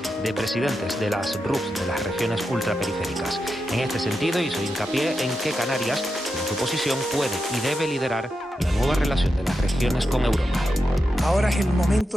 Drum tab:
CC |----------------|----------------|----------------|----------------|
HH |x-x-x-x-x-x-x-x-|x-x-x-x-x-x-x-x-|x-x-x-x-x-x-x-x-|x-x-x-x-x-x-x-x-|
SH |x----------x----|x---------x--x--|x----------x----|x---------x--x--|
SD |o--o--o-o-----o-|o-o-o-o-o-o-o-o-|o-o-o-o-o-o-o-o-|oooooooooooooooo|
T1 |----------------|----------------|----------------|----------------|
T2 |----------------|----------------|----------------|----------------|
BD |----------------|----------------|----------------|----------------|

CC |----------------|x---------------|----------------|
HH |x-x-x-x---------|x-xxx---x--xx-x-|x-xxx---x--xx-x-|
SH |x---------------|x---------x--x--|x----------x----|
SD |oooooooo--------|--------o-------|--o-----o-------|
T1 |--------------o-|----------------|----------------|
T2 |---------------o|----------------|----------------|
BD |----------------|o-----o---------|o-----o---------|